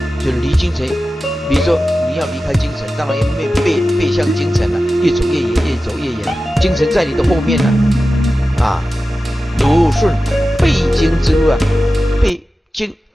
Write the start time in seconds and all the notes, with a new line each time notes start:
Already playing: D2 A3 D#4 F4
0.20 ride
0.53 D#2, kick, ride
0.88 G#4, ride
1.21 C#5, ride
1.53 F2, snare, ride
1.58 D#5
1.88 ride
2.21 snare, ride
2.54 A2 A3 D#4 F4, kick, ride
2.88 ride
3.09 C#5
3.22 kick, ride
3.43 G#4
3.54 G2, snare, ride
3.76 F4
3.89 ride
4.23 ride
4.27 F4
4.55 F2, kick, ride
4.89 ride
5.22 ride
5.56 D#2, snare, ride
5.89 ride
6.24 G#5, snare, ride
6.46 F5
6.56 D2 G#3 A#3 D4 F4, kick, ride
6.61 C#5
6.79 A#4
6.91 G#4, ride
7.12 F4
7.24 C#4, kick, ride
7.47 A#3
7.57 C2, snare, ride
7.62 G#3
7.91 A#3, ride
8.24 ride
8.58 A#1, kick, ride
8.91 ride
9.25 ride
9.57 G#1, snare, ride
9.64 G#5
9.92 F5, ride
10.26 snare, ride
10.31 C#5
10.59 F1 A#3 D4 F4 G#4, kick, ride
10.63 A#4
10.93 ride
10.98 G#4
11.27 kick, ride
11.33 A#4
11.60 G1, snare, ride
11.95 ride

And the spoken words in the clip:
就离京城。比如说你要离开京城，当然要面背背向京城了，越走越远，越走越远了。京城在你的后面呢，啊，如顺背经之路啊，背经